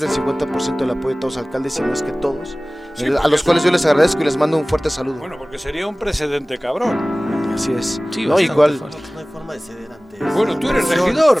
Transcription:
0.06 G3 C4
0.10 F4 A4
0.49 G3 C4 F4
0.55 A4
1.76 E3 A3 D4
1.82 F#4
3.46 D3 G3 C4
3.52 F4
3.87 D3 G3 C4
3.93 F#4
4.00 G4
6.85 A2 F3 G3
6.89 C#4 E4
7.27 A2 F3 G3
7.31 C#4 E4
10.20 D3 G3 C4
10.25 F4 A4
10.62 D3 G3 C4
10.66 E4 C5
10.73 F4

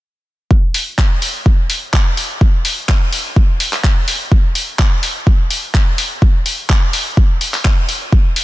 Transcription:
0.51 kick
0.74 open hi-hat
0.98 kick, clap
1.22 open hi-hat
1.46 kick
1.70 open hi-hat
1.93 kick, clap
2.17 open hi-hat
2.41 kick
2.65 open hi-hat
2.89 kick, clap
3.12 open hi-hat
3.36 kick
3.60 open hi-hat
3.73 clap, open hi-hat
3.84 kick, clap
4.08 open hi-hat
4.32 kick
4.55 open hi-hat
4.79 kick, clap
5.03 open hi-hat
5.27 kick
5.51 open hi-hat
5.74 kick, clap
5.98 open hi-hat
6.22 kick
6.46 open hi-hat
6.70 kick, clap
6.93 open hi-hat
7.17 kick
7.41 open hi-hat
7.54 clap, open hi-hat
7.65 kick, clap
7.89 open hi-hat
8.12 kick
8.36 open hi-hat

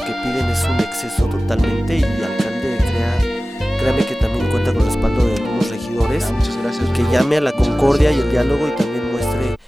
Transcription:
Already playing: G3 D4 F4 A#4 G5 A5
0.00 F5, muted clean electric guitar stroke
0.21 muted clean electric guitar stroke
0.38 F1, closed hi-hat
0.61 A#3 D4 F4 A#4 F5
0.79 snare, closed hi-hat
1.00 muted clean electric guitar stroke
1.17 F#1 G3 A#3 D4 F4 A4 A#4, kick, closed hi-hat
1.21 A#4
1.39 muted clean electric guitar stroke, closed hi-hat
1.57 G1 G3 B3 D#4 F4 A#4 F5 A#5, kick, closed hi-hat
1.61 A#4
1.98 muted clean electric guitar stroke, kick, closed hi-hat
2.03 C#5
2.20 G3 B3 F4 A#4, snare
2.39 muted clean electric guitar stroke, snare, closed hi-hat
2.63 muted fingered electric bass stroke
2.79 F1 G3 B3 F4 A#4, kick, closed hi-hat
2.83 B4
3.00 muted clean electric guitar stroke
3.19 A#4, muted clean electric guitar stroke, kick, closed hi-hat
3.40 muted clean electric guitar stroke
3.59 G1 C#5, closed hi-hat
3.80 G3 B3 F4 A#4
4.00 snare, closed hi-hat
4.21 G#1, muted clean electric guitar stroke, kick
4.37 F#1 G3 B3 D#4 F4 G4 A#4 B4, closed hi-hat
4.61 muted clean electric guitar stroke
4.74 G3 D4 F4 A#4
4.79 G1 A#3 C4 F4 A4 C5 D5 A5, kick, closed hi-hat
5.20 C5, muted clean electric guitar stroke, kick, closed hi-hat
5.41 A#3 C4 F4 A4 A#4
5.60 muted clean electric guitar stroke, snare, closed hi-hat
5.82 muted fingered electric bass stroke
5.99 G1 A#3 C4 F4 A4, kick, closed hi-hat
6.21 G4, muted clean electric guitar stroke
6.39 muted clean electric guitar stroke, kick, closed hi-hat
6.61 muted clean electric guitar stroke
6.79 F1, closed hi-hat
7.01 A#3 C4 F4 A4
7.20 D5, snare, closed hi-hat
7.41 muted clean electric guitar stroke
7.58 A1 G3 A#3 C4 D4 F4 A4 A#4 C5, kick, open hi-hat
7.81 muted clean electric guitar stroke, closed hi-hat
7.98 A#1 F3 A#3 C4 D4 F4 A4 C5 D5 A5, kick, closed hi-hat
8.03 A#4
8.39 muted clean electric guitar stroke, closed hi-hat
8.60 F3 C4 D4 A4
8.76 C5, closed hi-hat
8.80 A#4, snare
9.03 muted fingered electric bass stroke
9.17 G1 F3 A#3 C4 D4 F4 A4 C5 D5, closed hi-hat
9.24 A4
9.41 muted clean electric guitar stroke, snare

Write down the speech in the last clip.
que piden es un exceso totalmente y alcalde crea créame que también cuenta con el respaldo de algunos regidores ah, muchas gracias, y que llame a la concordia y el diálogo y también muestre